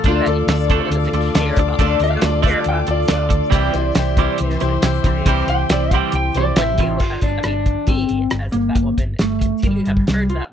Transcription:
<<
  \new Staff \with { instrumentName = "String section" } { \time 4/4 \key g \dorian \tempo 4 = 138 <a' d'' f'' d'''>1~ | <a' d'' f'' d'''>1 | <g' c'' e'' c'''>1~ | <g' c'' e'' c'''>1 |
r1 | r1 | }
  \new Staff \with { instrumentName = "Electric slide guitar" } { \time 4/4 \key g \dorian << { f'8 a'2. r8 | r8 f''8 d''8 f''8 g''8 d''8 d''4~ | d''2 r2 | r8 g''8 d''8 g''8 g''8 d''8 e''4 |
r1 | r1 | } \\ { r1 | r1 | r1 | r2. r8 f'8~ |
f'8 d'8 d'4 c'4 r8 bes8~ | bes8 r8 a4 g4 g8 f'8 | } >> }
  \new Staff \with { instrumentName = "Steel-string acoustic guitar" } { \time 4/4 \key g \dorian <d a d' f' a' d''>8 <d' f' a' d''>8 <d' f' a' d''>8 <d' f' a' d''>4 <d' f' a' d''>8 <d' f' a' d''>4 | <d a d' f' a' d''>8 <d' f' a' d''>8 <d' f' a' d''>8 <d' f' a' d''>4 <d' f' a' d''>8 <d' f' a' d''>4 | <c c' e' g' c''>8 <e' g' c''>8 <c' e' g' c''>8 <e' g' c''>4 <e' g' c''>8 <c' e' g' c''>4 | <c c' e' g' c''>8 <e' g' c''>8 <c' e' g' c''>8 <e' g' c''>4 <e' g' c''>8 <c' e' g' c''>4 |
r1 | r1 | }
  \new Staff \with { instrumentName = "Clean electric guitar" } { \clef bass \time 4/4 \key g \dorian <d a d'>8 <d a>8 <d a>8 <d a d'>8 <d a>8 <d a>8 <d a>8 <d a>8 | <d a d'>8 <d a>8 <d a>8 <d a d'>8 <d a>8 <d a>8 <d a>8 <d a>8 | <c e g>8 e8 <c e>8 <c e g>8 <c e>8 <c e>8 <c e>8 <c e>8 | <c e g>8 <c e>8 <c e>8 <c e g>8 <c e>8 <c e>8 <c e>8 <c e>8 |
r1 | r1 | }
  \new Staff \with { instrumentName = "Fingered electric bass" } { \clef bass \time 4/4 \key g \dorian d,8 d,8 d,4 d,8 d,8 d,8 d,8 | d,8 d,8 d,4 d,8 d,8 d,4 | c,8 c,8 c,4 c,8 c,8 c,8 c,8 | c,8 c,8 c,4 c,8 c,8 a,,4 |
g,,8 g,,8 g,,4 g,,8 g,,8 g,,8 g,,8 | g,,8 g,,8 g,,4 g,,8 g,,8 c,4 | }
  \new DrumStaff \with { instrumentName = "Drums" } \drummode { \time 4/4 <hh bd>8 hh8 <hh sn>8 <hh bd>8 hh16 sn16 hh8 <hh sn>8 <hh bd>8 | <hh bd>8 hh8 <hh sn>8 <hh bd>8 hh8 hh8 <hh sn>8 <hh bd>8 | <hh bd>8 hh8 <hh sn>8 <hh bd>8 hh16 sn16 hh8 <hh sn>8 <hh bd>8 | <hh bd>8 hh8 <hh sn>8 <hh bd>8 hh8 hh8 <hh sn>8 <hh bd>8 |
<cymc bd>8 <hh bd>8 <hh ss>8 <hh bd>8 <hh bd>8 hh8 <hh ss>8 hh8 | <hh bd>8 <hh bd>8 <hh sn>8 <hh bd>8 <hh bd>8 hh16 bd16 <hh sn>8 hh8 | }
>>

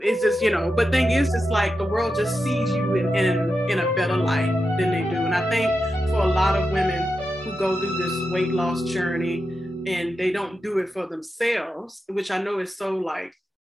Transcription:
<<
  \new Staff \with { instrumentName = "Violin section" } { \time 4/4 \key e \minor \tempo 4 = 130 <b' b''>8. <c'' c'''>16 <d'' d'''>4 <e'' e'''>8. <fis'' fis'''>16 <e'' e'''>8 <d'' d'''>8 | <d'' d'''>8. <e'' e'''>16 <d'' d'''>4. <e'' e'''>4 <d'' d'''>8 | <c'' c'''>8. <d'' d'''>16 <e'' e'''>4 <fis'' fis'''>8. <g' g''>16 <fis'' fis'''>8 <e'' e'''>8 | <e'' e'''>8. <fis'' fis'''>16 <e'' e'''>4. <fis'' fis'''>4 <d'' d'''>8 |
e'''2. r4 | r1 | }
  \new Staff \with { instrumentName = "Analog synth pad" } { \time 4/4 \key e \minor << { g'1 | b'1 | a'1~ | a'1 |
<e b fis' g'>1~ | <e b fis' g'>1 | } \\ { <e, e fis'>1 | <b, fis d'>1 | <a, e c'>1 | <d, d fis'>1 |
r1 | r1 | } >> }
>>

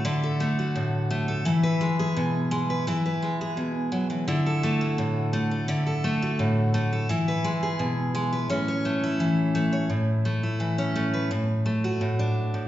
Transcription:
\new Staff \with { instrumentName = "Steel-string acoustic guitar" } { \time 4/4 \key a \major \tempo 4 = 170 << { <e' a'>8 a'4 fis'2 a'8 | e'8 b'4 gis'2 b'8 | e'8 b'4 gis'2~ gis'8 | e'8 a'4 fis'2 a'8 |
e'8 a'4 fis'2 a'8 | e'8 b'4 gis'2 b'8 | cis'8 cis''4 e'2 cis''8 | r4. e'4 cis'4 b'8 |
r4. fis'4 d'4. | } \\ { d4 a4 a,4 a4 | e4 gis4 b,4 gis4 | e4 gis4 b,4 fis8 e8 | d4 a4 a,4 a4 |
d4 a4 a,4 a4 | e4 gis4 b,4 gis4 | a,4 a4 e4 a4 | a,4 a4 e4 a4 |
a,4 a4 a,4. a,8 | } >> }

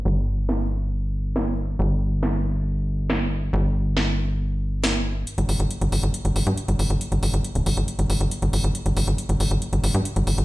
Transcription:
<<
  \new Staff \with { instrumentName = "Analog synth bass" } { \clef bass \time 4/4 \tempo 4 = 138 g,,1 | g,,1 | g,,1 | r16 g,,16 g,,16 g,,16 r16 g,,16 g,,16 g,,16 r16 g,,16 g,,16 g,16 r16 g,,16 g,,16 g,,16 |
r16 g,,16 g,,16 g,,16 r16 d,,16 g,,16 g,,16 r16 g,,16 g,,16 g,,16 r16 g,,16 g,,16 g,,16 | r16 g,,16 g,,16 g,,16 r16 g,,16 g,,16 g,,16 r16 g,,16 g,,16 g,16 r16 g,,16 g,,16 g,,16 | }
  \new DrumStaff \with { instrumentName = "Drums" } \drummode { \time 4/4 r4 sn4 r4 sn4 | r4 sn4 r4 sn4 | r4 sn4 r4 sn4 | hh16 hh16 hho16 hh16 hh16 hh16 hho16 hh16 hh16 hh16 hho16 hh16 hh16 hh16 hho16 hh16 |
hh16 hh16 hho16 hh16 hh16 hh16 hho16 hh16 hh16 hh16 hho16 hh16 hh16 hh16 hho16 hh16 | hh16 hh16 hho16 hh16 hh16 hh16 hho16 hh16 hh16 hh16 hho16 hh16 hh16 hh16 hho16 hh16 | }
>>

